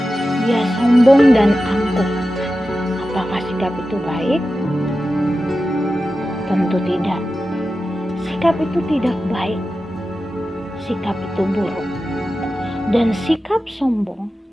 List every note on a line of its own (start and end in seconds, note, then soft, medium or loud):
0.00 13.36 F#3 medium
0.00 2.18 C#4 medium
0.00 13.36 A4 medium
0.00 1.15 F#5 medium
0.00 2.18 F#5 medium
0.00 2.18 F#6 medium
1.19 4.11 A4 medium
2.18 8.00 G1 medium
2.61 8.04 D4 medium
2.69 4.84 F#3 soft
3.88 8.05 G5 medium
4.65 7.53 D3 soft
8.05 13.36 G1 medium
8.42 13.36 C#4 medium
9.90 13.36 F#5 medium
12.43 13.36 F#5 medium